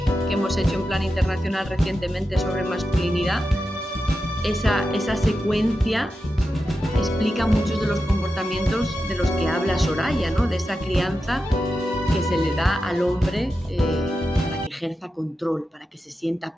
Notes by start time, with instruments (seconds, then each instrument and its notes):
Already playing: string section B4 B5
0.06 fingered electric bass E1, grand piano G3 B3 D4 E4 B4, kick, closed hi-hat, tambourine, muted conga
0.20 closed hi-hat
0.36 open hi-hat, tambourine, muted conga
0.50 fingered electric bass E1, closed hi-hat, high conga
0.63 kick, snare, closed hi-hat, tambourine
0.79 closed hi-hat, high conga
0.92 fingered electric bass E1, open hi-hat, tambourine, muted conga, low conga
1.07 snare, closed hi-hat, tambourine
1.21 fingered electric bass E2, kick, closed hi-hat, tambourine, muted conga
1.36 closed hi-hat, tambourine
1.51 open hi-hat, tambourine, muted conga
1.64 fingered electric bass B1, closed hi-hat, tambourine, high conga
1.79 fingered electric bass B1, kick, snare, closed hi-hat, tambourine, muted conga
1.94 closed hi-hat, low conga
2.06 fingered electric bass F#1, open hi-hat, tambourine, muted conga
2.22 closed hi-hat
2.34 fingered electric bass G1, grand piano G3 B3 D4 F#4 B4, string section D5 D6, kick, closed hi-hat, tambourine
2.38 muted conga
2.50 closed hi-hat
2.65 open hi-hat, tambourine
2.78 fingered electric bass G1, closed hi-hat, high conga
2.92 fingered electric bass E2, kick, snare, closed hi-hat, tambourine
3.09 closed hi-hat, high conga
3.21 fingered electric bass D2, open hi-hat, tambourine, muted conga, low conga
3.37 snare, closed hi-hat, tambourine
3.51 fingered electric bass G2, kick, closed hi-hat, tambourine, muted conga
3.66 closed hi-hat, tambourine
3.81 open hi-hat, tambourine
3.95 fingered electric bass B1, closed hi-hat, tambourine, high conga
4.08 kick, snare, closed hi-hat, tambourine
4.23 fingered electric bass B1, closed hi-hat, low conga
4.37 fingered electric bass E1, open hi-hat, tambourine, muted conga
4.51 fingered electric bass F#1, closed hi-hat
4.64 fingered electric bass G1, grand piano G3 B3 D4 F#4 B4, kick, closed hi-hat, tambourine, muted conga
4.80 closed hi-hat
4.95 open hi-hat, tambourine
5.08 fingered electric bass G1, closed hi-hat, high conga
5.22 fingered electric bass A1, kick, snare, closed hi-hat, tambourine
5.38 closed hi-hat, high conga
5.52 fingered electric bass G1, open hi-hat, tambourine, low conga
5.66 snare, closed hi-hat, tambourine
5.80 fingered electric bass G2, kick, closed hi-hat, tambourine, muted conga
5.96 closed hi-hat
6.10 open hi-hat, tambourine
6.24 fingered electric bass D2, closed hi-hat, tambourine, high conga
6.38 fingered electric bass D2, kick, snare, tambourine, muted conga
6.46 string section C#4 C#5
6.53 string section D4 D5, snare, high conga, low conga
6.58 string section E4 E5
6.67 fingered electric bass F#1, string section F#4 F#5, snare, tambourine, muted conga
6.74 string section G4 G5
6.80 string section A4 A5, snare, tambourine
6.87 string section B4 B5
6.92 fingered electric bass E1, grand piano G3 B3 D4 E4, string section C#5 C#6, kick, closed hi-hat, tambourine
6.96 grand piano B4, muted conga
7.10 closed hi-hat
7.24 open hi-hat, tambourine
7.39 fingered electric bass E1, closed hi-hat, high conga
7.52 fingered electric bass E2, kick, snare, closed hi-hat, tambourine
7.67 closed hi-hat, high conga
7.81 fingered electric bass D2, open hi-hat, tambourine, muted conga, low conga
7.95 snare, closed hi-hat
8.09 fingered electric bass E2, kick, closed hi-hat, tambourine
8.24 closed hi-hat, tambourine
8.38 open hi-hat, tambourine, muted conga
8.53 fingered electric bass G1, closed hi-hat, tambourine, high conga
8.66 kick, snare, closed hi-hat, tambourine, muted conga
8.81 fingered electric bass G1, closed hi-hat, low conga
8.94 fingered electric bass E1, open hi-hat, tambourine, muted conga
9.09 fingered electric bass F#1, closed hi-hat, tambourine
9.22 fingered electric bass E1, grand piano G3 B3 D4 E4 F#4, kick, closed hi-hat, tambourine
9.38 closed hi-hat
9.53 open hi-hat, tambourine
9.66 fingered electric bass E1, closed hi-hat, high conga
9.80 fingered electric bass G1, kick, snare, closed hi-hat, tambourine
9.95 closed hi-hat, high conga
10.09 fingered electric bass E1, open hi-hat, tambourine, low conga
10.24 snare, closed hi-hat, tambourine
10.38 fingered electric bass E2, kick, closed hi-hat, tambourine
10.52 closed hi-hat, tambourine
10.66 open hi-hat, tambourine, muted conga
10.80 fingered electric bass B1, closed hi-hat, tambourine, high conga
10.94 fingered electric bass B1, kick, snare, closed hi-hat, tambourine, muted conga
11.08 string section C#4 C#5, closed hi-hat, low conga
11.16 string section D4 D5
11.23 fingered electric bass F#1, string section E4 E5, open hi-hat, tambourine, muted conga
11.29 string section F#4 F#5
11.36 string section G4 G5, closed hi-hat
11.45 string section A4 A5
11.50 fingered electric bass G1, grand piano G3 B3 D4 F#4 B4, string section B4 B5, kick, closed hi-hat, tambourine
11.65 closed hi-hat
11.79 open hi-hat, tambourine, muted conga
11.93 fingered electric bass G1, closed hi-hat, high conga
12.08 fingered electric bass E2, kick, snare, closed hi-hat, tambourine, muted conga
12.21 closed hi-hat, high conga
12.36 fingered electric bass D2, open hi-hat, tambourine, muted conga, low conga
12.52 snare, closed hi-hat, tambourine
12.65 fingered electric bass G2, kick, closed hi-hat, tambourine
12.80 closed hi-hat, tambourine
12.93 open hi-hat, tambourine, muted conga
13.07 fingered electric bass B1, closed hi-hat, high conga
13.22 kick, snare, closed hi-hat, tambourine, muted conga
13.36 fingered electric bass B1, closed hi-hat, low conga
13.49 fingered electric bass E1, open hi-hat, tambourine, muted conga
13.64 fingered electric bass F#1, closed hi-hat
13.78 fingered electric bass E1, grand piano G3 B3 D4 E4 B4, string section G4 G5, kick, closed hi-hat, tambourine, muted conga
13.93 closed hi-hat
14.07 open hi-hat, tambourine, muted conga
14.21 fingered electric bass E1, closed hi-hat, high conga
14.35 fingered electric bass G1, kick, snare, closed hi-hat, tambourine, muted conga
14.50 closed hi-hat, high conga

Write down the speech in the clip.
que hemos hecho en plan internacional recientemente sobre masculinidad, esa, esa secuencia explica muchos de los comportamientos de los que habla Soraya, ¿no? de esa crianza que se le da al hombre eh, para que ejerza control, para que se sienta